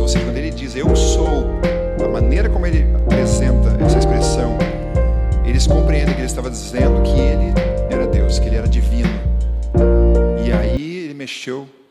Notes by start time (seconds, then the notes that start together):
Already playing: A#2 F3 D4 A4 D5
0.14 snare, closed hi-hat
0.52 closed hi-hat
0.73 closed hi-hat
0.83 F3 D#4 G4, kick
0.88 F1 G#4 A#4, closed hi-hat
1.26 A#4, closed hi-hat
1.63 C5, snare, closed hi-hat
1.96 D#1 F3 D#4 G4 C5, closed hi-hat
2.01 G#4 A#4
2.21 kick
2.36 F1, closed hi-hat
2.73 kick, closed hi-hat
3.07 A#2 G#3, closed hi-hat
3.11 A#1 D4 C5, snare
3.32 kick
3.48 closed hi-hat
3.70 closed hi-hat
3.80 D#3 D4, kick
3.84 D#1 F4 F#4, closed hi-hat
3.93 G4
4.22 A#4, closed hi-hat
4.59 C5, snare, closed hi-hat
4.95 D1 C5, kick, closed hi-hat
5.32 D#1, kick, closed hi-hat
5.54 kick
5.66 D#3 D4, kick, closed hi-hat
5.70 F4 G4 D5
6.06 snare, closed hi-hat
6.44 closed hi-hat
6.66 closed hi-hat
6.77 G1 G3 D4, kick, closed hi-hat
6.82 F4 A#4
7.16 A#4, kick, closed hi-hat
7.55 C5, snare, closed hi-hat
7.77 closed hi-hat
7.88 G3 D4, closed hi-hat
7.92 F1 F4 A4 C5
8.01 A#4
8.13 kick
8.29 G1, closed hi-hat
8.66 kick, closed hi-hat
9.03 snare, closed hi-hat
9.25 kick
9.41 closed hi-hat
9.63 closed hi-hat
9.74 A#1 A#2 F3, kick, closed hi-hat
9.79 D4 A#4
10.15 A#4, closed hi-hat
10.52 C5, snare, closed hi-hat